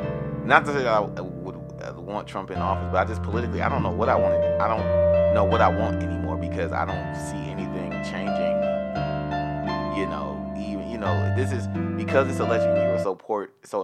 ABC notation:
X:1
M:3/4
L:1/8
Q:1/4=86
K:C
V:1 name="Harp"
[GABcdeg]6 | [K:F] [cf]3 [Ac] [Bd] [Ac] | [Bd] [ce] [eg]4 | [fa]3 [ce] [df] [ce] |
[cf] [fa] [ac']4 | [K:Gmix] [fa]3 [ce] [df] [ce] |]
V:2 name="Harp" clef=bass
[C,,E,G,A,D]6 | [K:F] F,,2 [E,A,C]4 | F,,2 [E,CD]4 | D,,2 [G,CF]4 |
D,,2 [G,CF]4 | [K:Gmix] G,,2 [F,B,E]4 |]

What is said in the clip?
not to say I I would uh, want Trump in office, but I just politically, I don't know what I wanted. I don't know what I want anymore because I don't see anything changing. You know, even you know, this is because this election year was so port so